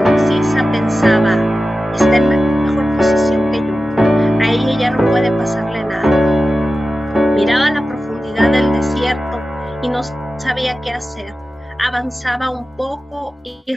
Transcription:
X:1
M:6/8
L:1/8
Q:3/8=56
K:D
V:1 name="Grand piano"
[A,DFd]3 [A,EGc]3 | [A,DFc]3 [A,DFc]3 | [A,DFcd]3 [A,EGBc]3 | [A,DF=c^c]3 [A,DFc]3 |
[A,DFc]6- | [A,DFc]6 |]
V:2 name="Grand piano" clef=bass
[A,,,A,,]3 [A,,,A,,]3 | [D,,D,]6 | [A,,,A,,]3 [A,,,A,,]3 | [D,,D,]6 |
D,,6- | D,,6 |]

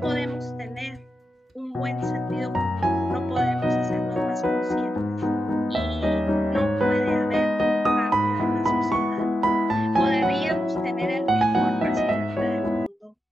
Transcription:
X:1
M:6/8
L:1/16
Q:3/8=75
K:B
V:1 name="Grand piano"
B8- B2 z2 | z6 a2 g4 | f2 d4 c2 B4 | z6 e2 d4 |
c2 B4 d2 d2 d'2 | [K:E] b4 b2 c'4 b2 | a2 g2 f2 e2 z4 | f g f2 e d e2 c4 |]
V:2 name="Grand piano"
[B,,B,D]6 z6 | B,,2 [F,B,D]2 [F,B,D]2 F,,2 [F,CE]2 [F,CE]2 | B,,2 [F,B,D]2 [F,B,D]2 [F,B,D]2 [F,B,D]2 [F,B,D]2 | G,,2 [G,B,D]2 [G,B,D]2 D,,2 [=G,CD]2 [G,CD]2 |
G,,2 [G,B,D]2 [G,B,D]2 [G,B,D]2 [G,B,D]2 [G,B,D]2 | [K:E] G,,2 [G,B,E]2 [G,B,E]2 [G,B,E]2 [G,B,E]2 [G,B,E]2 | A,,2 [F,CE]2 [F,CE]2 [F,CE]2 [F,CE]2 [F,CE]2 | A,,2 [F,B,D]2 [F,B,D]2 G,,2 [G,B,E]2 [G,B,E]2 |]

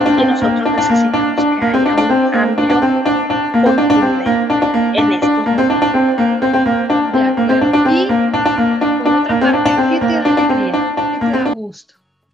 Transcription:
X:1
M:4/4
L:1/16
Q:1/4=125
K:Bb
V:1 name="Grand piano"
D C2 B,2 D D B,2 D2 D2 B, C D | D C2 B,2 D D C2 D2 D2 B, C D | D C2 B,2 D D B,2 D2 D2 B, C D | D C2 B,2 C C B,2 D2 C2 B, C D |
D C2 B,2 D D B,2 D2 D2 B, C D | D C2 B,2 D D C2 D2 D2 B, C D |]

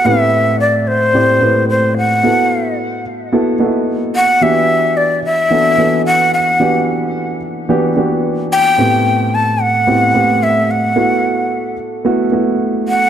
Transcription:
X:1
M:4/4
L:1/8
Q:"Swing 16ths" 1/4=110
K:Em
V:1 name="Shakuhachi"
e2 d c3 c f- | f2 z4 z f | e2 d e3 f f- | f2 z4 z g- |
g2 a f3 e f- | f3 z4 f |]
V:2 name="Grand piano"
[A,,B,CEGB]3 z [A,,CEGd] [A,,CEGB]2 z | [B,EFA]3 z [B,EFA] [B,^DEFA]2 z | [E,B,DFG]3 z [E,B,DFA] [E,B,DFA]2 z | [E,B,DFG]3 z [E,B,DFG] [E,B,DFG]2 z |
[A,,B,CEG]3 z [A,,B,CEG] [A,,B,CEG]2 z | [A,B,EF]3 z [A,B,EF] [A,B,EF]2 z |]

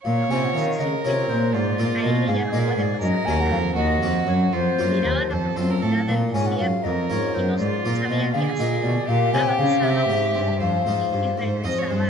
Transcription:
X:1
M:6/8
L:1/16
Q:3/8=80
K:Bbm
V:1 name="Flute"
f2 a g f2 e2 d2 c2 | =d4 e2 f2 e2 d2 | e2 a g f2 e4 d2 | c6 z6 |
f2 a g f2 e2 d2 c2 | =d4 e2 f2 e2 d2 | [K:Fm] f2 a g f2 =e6 | f6 z6 |]
V:2 name="Violin"
d6 B6 | F6 A6 | B6 G6 | F6 =A2 c B A2 |
z6 B6 | F6 A6 | [K:Fm] G12 | c6 c2 e d c2 |]
V:3 name="Harpsichord"
z2 [DFB]6 [DFB]4 | z2 [B,FB]6 [B,FB]4 | z2 [B,GB]4 z2 [B,GB]4 | z2 [B,FB]4 z2 [CF=A]4 |
z2 [DFB]6 [DFB]4 | z2 [B,FB]6 [B,FB]4 | [K:Fm] z2 [Gd]4 z2 [Gc]4 | z2 [A,Fc]6 [A,Fc]4 |]
V:4 name="Harpsichord" clef=bass
B,,2 C,2 E,2 D,2 C,2 B,,2 | A,,2 B,,2 _C,2 A,,2 B,,2 A,,2 | G,,2 E,,2 F,,2 E,,2 F,,2 G,,2 | F,,2 G,,2 E,,2 F,,2 G,,2 =A,,2 |
B,,2 A,,2 G,,2 F,,2 A,,2 G,,2 | A,,2 B,,2 _C,2 =D,2 B,,2 C,2 | [K:Fm] B,,2 C,2 D,2 C,2 A,,2 G,,2 | F,,2 A,,2 G,,2 A,,2 F,,2 G,,2 |]
V:5 name="Cello" clef=bass
B,,2 C,2 E,2 D,2 C,2 B,,2 | A,,2 B,,2 _C,2 A,,2 B,,2 A,,2 | G,,2 E,,2 F,,2 E,,2 F,,2 G,,2 | F,,2 G,,2 E,,2 F,,2 G,,2 =A,,2 |
B,,2 A,,2 G,,2 F,,2 A,,2 G,,2 | A,,2 B,,2 _C,2 =D,2 B,,2 C,2 | [K:Fm] B,,2 C,2 D,2 C,2 A,,2 G,,2 | F,,2 A,,2 G,,2 A,,2 F,,2 G,,2 |]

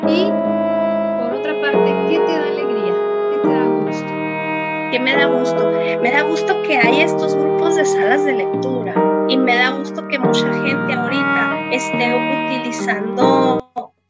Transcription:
X:1
M:4/4
L:1/16
Q:1/4=70
K:D#phr
V:1 name="Viola"
E6 G6 G4 | =G2 D6 E4 ^G4 | =G12 z4 | A,4 C2 D6 =G,4 |]
V:2 name="Upright piano"
[CEd]6- [CEd] z [G,FA]2 [G,FA]6 | [=G,DA]6- [G,DA] z [^G,EB]2 [G,EB]6 | [=G,DA]6- [G,DA] z3 [G,DA]6 | [=G,DA]6- [G,DA] z6 z [G,DA]2 |]
V:3 name="Upright piano" clef=bass
[G,,,G,,]8 [F,,,F,,]8 | [D,,D,]8 [E,,E,]8 | [D,,D,]16 | [D,,D,]16 |]
V:4 name="Fretless electric bass" clef=bass
G,,2 G,,6 F,,2 z6 | D,,2 A,,,6 E,,2 z6 | D,,2 A,,,6 A,,,2 z6 | D,,2 A,,,6 D,,6 A,,,2 |]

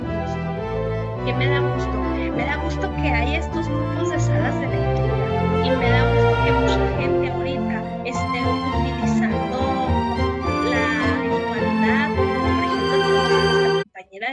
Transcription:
X:1
M:2/4
L:1/16
Q:1/4=104
K:G
V:1 name="Violin section"
b g b g c' a c' a | b g b g c' a c' a | b g b g d' a d' a | [K:F] c' a c' a d' b d' b |
c' g c' g a f a f | f2 g2 a4 | a4 a2 b2 | c'4 b2 a2 |
g4 b2 c'2 | d'4 c'2 b2 | a4 c'4 | g'8 |]
V:2 name="Violin section"
[Ge] [Bg] [Ge] [Bg] [Ae] c [Ae] c | [Bd] [Bd] [Bd] [Bd] [Ae] c [Ae] c | [dg] [Bb] [dg] [Bb] [Af] [da] [Af] [da] | [K:F] [Aa] [cc'] [Aa] [cc'] [Bf] d [Bf] d |
[Ge] [cg] [Ge] [cg] [Af] [ca] [Af] [ca] | [df]4 [de]4 | [cf]6- [cf] z | [Af]2 [Af]2 [Bf]2 [Bf]2 |
[Bc]2 [Bc]2 [Bc]2 [Bc]2 | [Ac]2 [Ac]2 [Be]2 [Be]2 | [Ac]2 [Ac]2 [Ac]2 [Ac]2 | [Bc]8 |]
V:3 name="Viola section"
E2 G2 A2 z2 | F6 E2 | D4 z4 | [K:F] E D E F E D E2 |
G3 A3 A c | B6 G2 | F4 A,2 B,2 | C4 B,2 A,2 |
G,4 B,2 C2 | D4 C2 B,2 | A,4 C4 | G8 |]
V:4 name="Cello section" clef=bass
E,,4 A,,4 | B,,4 C,4 | D,4 D,4 | [K:F] A,,4 B,,4 |
C,4 F,,4 | B,,4 C,4 | F,,6 z2 | z4 F4 |
E4 G4 | F2 A2 B4 | A4 G2 F2 | G4 A2 G2 |]
V:5 name="Double bass section" clef=bass
E,,,4 A,,,4 | B,,,4 C,,4 | D,,4 D,,4 | [K:F] A,,,4 B,,,4 |
C,,4 F,,,4 | B,,,4 C,,4 | F,,,6 z2 | F,,2 F,,2 D,,2 D,,2 |
E,,2 E,,2 E,,2 E,,2 | F,,2 F,,2 F,,2 F,,2 | F,,2 F,,2 F,,2 F,,2 | E,,8 |]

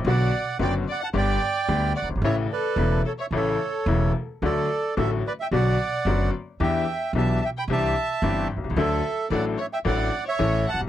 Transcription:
X:1
M:4/4
L:1/16
Q:1/4=110
K:D
V:1 name="Bandoneon"
[df]4 [dg]2 [df] [fa] [dg]6 [df]2 | [ce]2 [Bd]4 [Ac] [ce] [Ac]6 z2 | [Ad]4 [Ae]2 [Bd] [eg] [df]6 z2 | [eg]4 [ea]2 [eg] [gb] [ea]6 z2 |
[Ae]4 [df]2 [ce] [eg] [df]3 [ce]3 [fa]2 |]
V:2 name="Violin section"
d4 d2 d f d6 d2 | c2 A4 A c A6 z2 | A4 A2 B e d6 z2 | e4 e2 e g e6 z2 |
A4 d2 c e d3 c3 f2 |]
V:3 name="Upright piano" clef=bass
[B,,,B,,D,F,B,F]2 z2 [F,,,F,,D,F,B,F]2 z2 [G,,,G,,D,G,B,G]2 z2 [D,,D,G,B,G]2 z/2 F,,,/2 G,,,/2 ^G,,,/2 | [A,,,A,,C,E,A,E]2 z2 [E,,,E,,C,E,A,E]2 z2 [A,,,A,,C,E,A,E]2 z2 [E,,,E,,C,E,A,E]2 z2 | [D,,D,F,A,F]2 z2 [A,,,A,,D,F,A,F]2 z2 [B,,,B,,D,F,B,F]2 z2 [F,,,F,,D,F,B,F]2 z2 | [E,,E,B,DG]2 z2 [B,,,B,,E,B,DG]2 z2 [=C,,=C,E,=CDG]2 z2 [G,,,G,,E,CDG]2 z/2 B,,,/2 C,,/2 ^C,,/2 |
[D,,D,F,A,DA]2 z2 [A,,,A,,F,A,DA]2 z2 [A,,,A,,F,A,DA]2 z2 [A,,,A,,E,A,CA]2 z/2 B,,,/2 =C,,/2 z/2 |]
V:4 name="Upright bass" clef=bass
B,,,3/2 z2 z/2 F,,,3/2 z2 z/2 G,,,3/2 z2 z/2 D,,3/2 z F,,,/2 G,,,/2 ^G,,,/2 | A,,,3/2 z2 z/2 E,,,3/2 z2 z/2 A,,,3/2 z2 z/2 E,,,3/2 z2 z/2 | D,,3/2 z2 z/2 A,,,3/2 z2 z/2 B,,,3/2 z2 z/2 F,,,3/2 z2 z/2 | E,,3/2 z2 z/2 B,,,3/2 z2 z/2 =C,,3/2 z2 z/2 G,,,3/2 z B,,,/2 C,,/2 ^C,,/2 |
D,,3/2 z2 z/2 A,,,3/2 z2 z/2 A,,,3/2 z2 z/2 A,,,3/2 z B,,,/2 =C,,/2 z/2 |]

